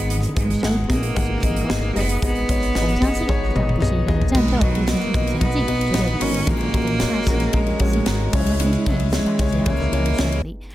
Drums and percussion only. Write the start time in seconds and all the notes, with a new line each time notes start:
0.10 closed hi-hat
0.23 closed hi-hat
0.36 kick, closed hi-hat
0.50 closed hi-hat
0.63 snare
0.90 kick, snare, closed hi-hat
1.03 closed hi-hat
1.16 kick, closed hi-hat
1.43 kick, closed hi-hat
1.56 closed hi-hat
1.70 snare
1.96 open hi-hat
2.09 closed hi-hat
2.22 kick, closed hi-hat
2.35 closed hi-hat
2.49 kick, closed hi-hat
2.63 closed hi-hat
2.75 snare
2.89 closed hi-hat
3.02 kick, closed hi-hat
3.15 closed hi-hat
3.29 kick, high tom
3.56 mid tom
3.69 mid tom
3.82 mid tom
4.08 floor tom
4.21 floor tom
4.35 kick, crash
4.48 ride
4.61 kick, ride
4.75 ride
4.88 snare, ride
5.01 ride
5.14 kick, ride
5.27 ride
5.41 kick, ride
5.68 ride
5.81 ride
5.94 snare, ride
6.07 ride
6.21 open hi-hat, ride
6.34 ride
6.47 kick, ride
6.60 ride
6.74 kick, ride
6.87 ride
7.00 snare, ride
7.26 kick, snare, ride
7.40 ride
7.53 kick, ride
7.67 ride
7.79 kick, ride
7.93 ride
8.06 snare, ride
8.33 kick, open hi-hat, ride
8.46 ride
8.60 hi-hat pedal, ride
8.73 ride
8.86 kick, ride
9.00 ride
9.13 snare, ride
9.26 ride
9.39 kick, snare, ride
9.52 ride
9.66 kick, ride
9.93 ride
10.05 ride
10.18 snare, ride
10.32 ride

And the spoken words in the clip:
谢谢你的收听，我是 Between Goals 的 Grace。我们相信职场不是一个人的战斗，一群人一起前进，绝对比一个人走得更踏实安心。我们陪着你一起把职业走得更顺利。